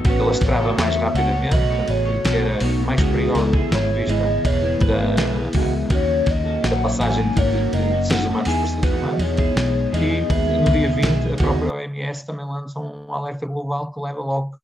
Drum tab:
RD |x-x-x-x-x-x-x-x-|x-x-x-x-x-x-x-x-|x-x-x-x-x-x-x-x-|x-xxx-x-x-x-x-x-|
HH |--------------o-|--------------o-|--------------o-|----------------|
SD |--o-o-------o---|--o-o-------o---|--o-o-------o---|----o-------o---|
BD |o-o-----o-------|o--o----o-o---o-|o-o-----o-------|o--o----o-o---o-|